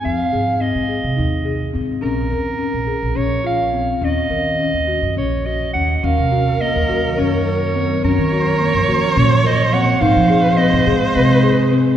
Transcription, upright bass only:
\new Staff \with { instrumentName = "Upright bass" } { \clef bass \time 7/8 \key ees \dorian \tempo 4 = 106 f,16 r16 aes,8. aes,8 c16 ees,4 aes,8 | bes,,8 ees,8 r16 bes,,16 r16 bes,,16 bes,,4. | ees,16 r16 ees8. ees,8 ges,16 bes,,4 ees,8 | ees,16 c4 ees,16 ees,16 r16 ges,4. |
ges,16 ees4 ges,16 ges,16 r16 bes,4. | aes,16 f4 aes,16 aes,16 r16 c4. | }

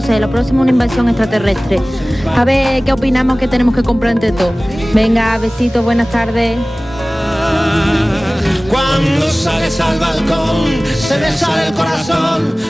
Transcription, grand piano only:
\new Staff \with { instrumentName = "Grand piano" } { \time 4/4 \key bes \dorian \tempo 4 = 138 des'8. des'8 f'8 e'16 f'8 des'8 f'8 r8 | c'8. des'8 c'8 des'16 c'8 bes8 bes8 r8 | c'8. c'8 e'8 f'8. g'8 aes'4 | bes'8. des''8 c''8 des''16 c''8 bes'8 c''8 r8 |
des''8. des''8 f''8 e''16 f''8 des''8 f''8 r8 | c''8. des''8 c''8 des''16 c''8 bes'8 bes'8 r8 | c''8. c''8 e''8 f''8. g''8 aes''4 | }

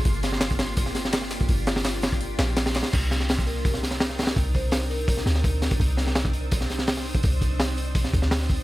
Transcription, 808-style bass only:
\new Staff \with { instrumentName = "808-style bass" } { \clef bass \time 4/4 \key c \minor \tempo 4 = 167 g,,1 | g,,2~ g,,8 bes,,4 r8 | c,1 | c,2~ c,8 d,4 r8 |
c,1 | c,2~ c,8 d,4 r8 | }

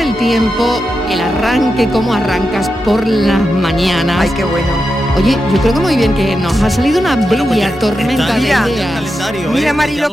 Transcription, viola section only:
\new Staff \with { instrumentName = "Viola section" } { \time 3/4 \key cis \phrygian \tempo 4 = 54 <a ees'>2 <a ees'>4 | <gis cis'>2. | <a cis'>2 <gis cis'>4 | }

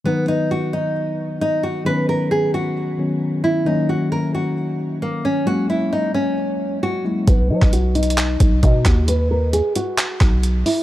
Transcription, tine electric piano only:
\new Staff \with { instrumentName = "Tine electric piano" } { \time 4/4 \key b \major \tempo 4 = 133 <dis fis b dis'>1 | <dis fis b cis'>2~ <dis fis b cis'>8 <dis fis b cis'>4. | <dis fis ais cis'>1 | <fis gis ais cis'>2.~ <fis gis ais cis'>8 <fis gis ais e'>8 |
r1 | r1 | }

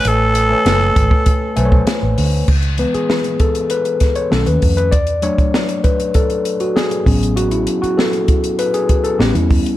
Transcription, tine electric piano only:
<<
  \new Staff \with { instrumentName = "Tine electric piano" } { \time 4/4 \key a \major \tempo 4 = 98 <a b' cis'' gis''>8 r16 <a b' cis'' gis''>4. r16 <a b' c'' cis'' gis''>4~ <a b' c'' cis'' gis''>16 r16 | r8 b'16 gis'8. a'8 b'8. cis''16 a'16 b'8 b'16 | d''8 cis''4 b'8 a'8. fis'16 gis'4 | fis'16 e'8 fis'16 a'4 b'16 gis'8 a'16 g'16 e'8. | }
  \new Staff \with { instrumentName = "Tine electric piano" } { \time 4/4 \key a \major r1 | r8 <e gis b>8 r2 <dis a cis'>4 | r8 <fis a d'>2. <fis b cis'>8~ | <fis b cis'>2. <g b cis'>4 | }
>>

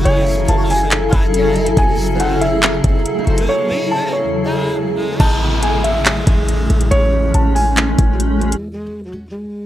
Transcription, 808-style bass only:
\new Staff \with { instrumentName = "808-style bass" } { \clef bass \time 4/4 \key a \major \tempo 4 = 140 fis,,4 fis,,4. fis,,4. | fis,,2~ fis,,8 fis,,8 r8 fis,,8 | r1 | a,,2~ a,,8 a,,4 a,,8 |
a,,4 a,,4. a,,4. | }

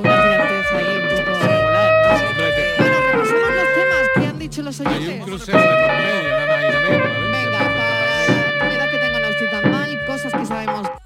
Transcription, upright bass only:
\new Staff \with { instrumentName = "Upright bass" } { \clef bass \time 4/4 \tempo 4 = 88 d,8 r4. a,,2 | d,2 d,2 | d,8 r4. a,,2 | d,2 d,2 | }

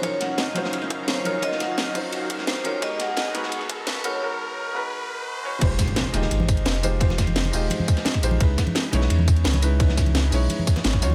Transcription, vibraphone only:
\new Staff \with { instrumentName = "Vibraphone" } { \time 4/4 \key f \phrygian \tempo 4 = 172 des''8 ges''8 ees''8 r4 r16. des''32 c''8 des''8 | ees''8 ges''8 ees''8 r4. c''8 des''8 | ees''8 ges''8 ees''8 r4. ces''8 des''8 | r1 |
r1 | r1 | r1 | r1 | }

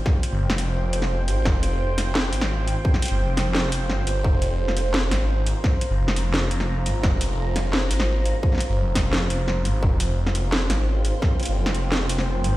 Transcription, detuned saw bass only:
\new Staff \with { instrumentName = "Detuned saw bass" } { \clef bass \time 4/4 \key f \minor \tempo 4 = 172 r8. g,,16 f,,4. f,,8 f,,8 aes,,8 | f,,2~ f,,8 aes,,4~ aes,,16 r16 | r8. g,,16 f,,4. f,,8 g,,8 g,,8 | f,,2~ f,,8 aes,,4~ aes,,16 r16 |
r8. g,,16 f,,4. f,,8 f,,8 aes,,8 | f,,2~ f,,8 aes,,4~ aes,,16 r16 | r8. g,,16 f,,4. f,,8 f,,8 aes,,8 | f,,2~ f,,8 aes,,4~ aes,,16 r16 |
r8. g,,16 f,,4. f,,8 f,,8 aes,,8 | }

